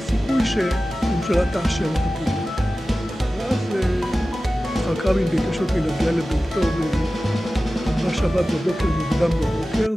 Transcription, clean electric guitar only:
0, 0, Header, 1, 2, 480
1, 0, Start_track
1, 0, Tempo, 311365
1, 1093, Time_signature, 4, 2, 24, 8
1, 15216, End_track
2, 0, Start_track
2, 0, Title_t, "Clean electric guitar"
2, 0, Program_c, 0, 27
2, 448, Note_on_c, 0, 76, 122
2, 621, Note_off_c, 0, 76, 0
2, 621, Note_on_c, 0, 79, 97
2, 915, Note_off_c, 0, 79, 0
2, 936, Note_on_c, 0, 76, 103
2, 1110, Note_off_c, 0, 76, 0
2, 1110, Note_on_c, 0, 79, 95
2, 1403, Note_off_c, 0, 79, 0
2, 1403, Note_on_c, 0, 76, 99
2, 1570, Note_off_c, 0, 76, 0
2, 1584, Note_on_c, 0, 79, 95
2, 1877, Note_off_c, 0, 79, 0
2, 1885, Note_on_c, 0, 76, 97
2, 2062, Note_off_c, 0, 76, 0
2, 2062, Note_on_c, 0, 79, 103
2, 2353, Note_off_c, 0, 79, 0
2, 2353, Note_on_c, 0, 76, 94
2, 2543, Note_off_c, 0, 76, 0
2, 2543, Note_on_c, 0, 79, 92
2, 2841, Note_off_c, 0, 79, 0
2, 2841, Note_on_c, 0, 76, 91
2, 2995, Note_off_c, 0, 76, 0
2, 3001, Note_on_c, 0, 79, 107
2, 3310, Note_off_c, 0, 79, 0
2, 3310, Note_on_c, 0, 76, 95
2, 3477, Note_off_c, 0, 76, 0
2, 3484, Note_on_c, 0, 79, 95
2, 3787, Note_off_c, 0, 79, 0
2, 3799, Note_on_c, 0, 76, 86
2, 3965, Note_off_c, 0, 76, 0
2, 3965, Note_on_c, 0, 79, 95
2, 4264, Note_off_c, 0, 79, 0
2, 4264, Note_on_c, 0, 76, 109
2, 4906, Note_off_c, 0, 76, 0
2, 6204, Note_on_c, 0, 83, 104
2, 6366, Note_off_c, 0, 83, 0
2, 6372, Note_on_c, 0, 80, 98
2, 6663, Note_off_c, 0, 80, 0
2, 6670, Note_on_c, 0, 83, 88
2, 6842, Note_off_c, 0, 83, 0
2, 6851, Note_on_c, 0, 78, 96
2, 7149, Note_off_c, 0, 78, 0
2, 7161, Note_on_c, 0, 73, 100
2, 7328, Note_off_c, 0, 73, 0
2, 7329, Note_on_c, 0, 71, 96
2, 7627, Note_off_c, 0, 71, 0
2, 7646, Note_on_c, 0, 71, 108
2, 8107, Note_off_c, 0, 71, 0
2, 8292, Note_on_c, 0, 71, 106
2, 8604, Note_off_c, 0, 71, 0
2, 8604, Note_on_c, 0, 73, 106
2, 8778, Note_off_c, 0, 73, 0
2, 8778, Note_on_c, 0, 76, 89
2, 9075, Note_off_c, 0, 76, 0
2, 9075, Note_on_c, 0, 78, 102
2, 10005, Note_off_c, 0, 78, 0
2, 10041, Note_on_c, 0, 76, 91
2, 10200, Note_off_c, 0, 76, 0
2, 10206, Note_on_c, 0, 73, 102
2, 10510, Note_off_c, 0, 73, 0
2, 10510, Note_on_c, 0, 71, 94
2, 10673, Note_off_c, 0, 71, 0
2, 10692, Note_on_c, 0, 71, 112
2, 11620, Note_off_c, 0, 71, 0
2, 12601, Note_on_c, 0, 74, 109
2, 13050, Note_off_c, 0, 74, 0
2, 13393, Note_on_c, 0, 74, 91
2, 13555, Note_off_c, 0, 74, 0
2, 13568, Note_on_c, 0, 73, 104
2, 14040, Note_off_c, 0, 73, 0
2, 14046, Note_on_c, 0, 71, 101
2, 14523, Note_on_c, 0, 69, 92
2, 14543, Note_off_c, 0, 71, 0
2, 14824, Note_off_c, 0, 69, 0
2, 14824, Note_on_c, 0, 67, 92
2, 14990, Note_off_c, 0, 67, 0
2, 14990, Note_on_c, 0, 69, 100
2, 15216, Note_off_c, 0, 69, 0
2, 15216, End_track
0, 0, End_of_file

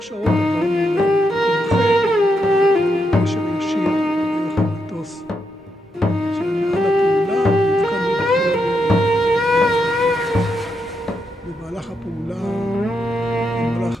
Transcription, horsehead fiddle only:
0, 0, Header, 1, 2, 480
1, 0, Start_track
1, 0, Tempo, 721154
1, 165, Time_signature, 4, 2, 24, 8
1, 5446, Tempo, 726392
1, 9256, End_track
2, 0, Start_track
2, 0, Title_t, "Horsehead fiddle"
2, 0, Program_c, 0, 110
2, 163, Note_on_c, 0, 63, 95
2, 406, Note_on_c, 0, 65, 94
2, 416, Note_off_c, 0, 63, 0
2, 648, Note_on_c, 0, 67, 86
2, 658, Note_off_c, 0, 65, 0
2, 884, Note_off_c, 0, 67, 0
2, 888, Note_on_c, 0, 70, 92
2, 1109, Note_off_c, 0, 70, 0
2, 1132, Note_on_c, 0, 70, 100
2, 1366, Note_on_c, 0, 67, 86
2, 1376, Note_off_c, 0, 70, 0
2, 1597, Note_off_c, 0, 67, 0
2, 1601, Note_on_c, 0, 67, 100
2, 1831, Note_on_c, 0, 65, 87
2, 1841, Note_off_c, 0, 67, 0
2, 2083, Note_on_c, 0, 63, 88
2, 2093, Note_off_c, 0, 65, 0
2, 3522, Note_off_c, 0, 63, 0
2, 3957, Note_on_c, 0, 65, 56
2, 4011, Note_on_c, 0, 63, 84
2, 4021, Note_off_c, 0, 65, 0
2, 4263, Note_on_c, 0, 65, 86
2, 4273, Note_off_c, 0, 63, 0
2, 4499, Note_on_c, 0, 67, 92
2, 4509, Note_off_c, 0, 65, 0
2, 4844, Note_off_c, 0, 67, 0
2, 4848, Note_on_c, 0, 67, 84
2, 5215, Note_on_c, 0, 70, 91
2, 5225, Note_off_c, 0, 67, 0
2, 5462, Note_on_c, 0, 72, 101
2, 5472, Note_off_c, 0, 70, 0
2, 5679, Note_on_c, 0, 70, 100
2, 5689, Note_off_c, 0, 72, 0
2, 6274, Note_off_c, 0, 70, 0
2, 6274, Note_on_c, 0, 71, 100
2, 6432, Note_off_c, 0, 71, 0
2, 6432, Note_on_c, 0, 70, 100
2, 6611, Note_off_c, 0, 70, 0
2, 6611, Note_on_c, 0, 71, 100
2, 6769, Note_off_c, 0, 71, 0
2, 6769, Note_on_c, 0, 70, 100
2, 7358, Note_off_c, 0, 70, 0
2, 8233, Note_on_c, 0, 55, 65
2, 8456, Note_on_c, 0, 58, 85
2, 8466, Note_off_c, 0, 55, 0
2, 9256, Note_off_c, 0, 58, 0
2, 9256, End_track
0, 0, End_of_file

